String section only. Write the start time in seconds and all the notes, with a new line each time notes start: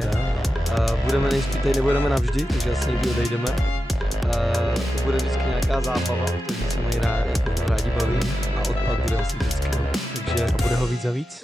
Already playing: F3 C4 G#4
0.45 C3 G3 E4
2.17 C#3 G#3 F4
3.90 F3 C4 G#4
7.35 C3 G3 E4
9.08 C#3 G#3 F4
9.94 C3 G3 E4
10.59 F3 C4 G#4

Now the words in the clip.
Bude, no. Uh, budeme nejspíš, tady nebudeme navždy, takže asi někdy odejdeme. Uh, bude vždycky nějaká zábava, protože lidi se mají rá, jako rádi baví Mm. a odpad bude asi vždycky, no. Takže A bude ho víc a víc?